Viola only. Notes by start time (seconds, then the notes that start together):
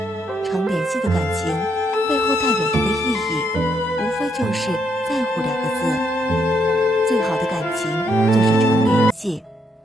Already playing: A4
0.28 G4
0.67 C5
1.06 A4
3.55 B4
4.41 C5
7.65 F4
8.08 G4
8.28 A4
8.90 B4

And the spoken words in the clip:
常联系的感情。背后代表着的意义，无非就是在乎两个字。最好的感情就是常联系。